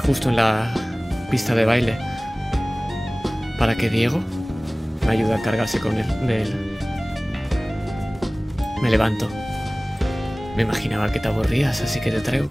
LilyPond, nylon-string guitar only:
\new Staff \with { instrumentName = "Nylon-string guitar" } { \time 7/8 \key g \phrygian \tempo 4 = 84 ees'8 g'8 ees'8 d'8 ees'8 c'4 | des'8 f'8 ees'8 des'8 ees'8 des'4 | d'8 f'8 ees'8 d'8 ees'8 d'4 | ees'8 g'8 ees'8 d'8 ees'8 c'4 |
c'4 ees'8 d'8 ees'8 f'8 ees'8 | }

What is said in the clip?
justo en la pista de baile para que Diego me ayude a cargarse con él, de él. Me levanto. Me imaginaba que te aburrías, así que te traigo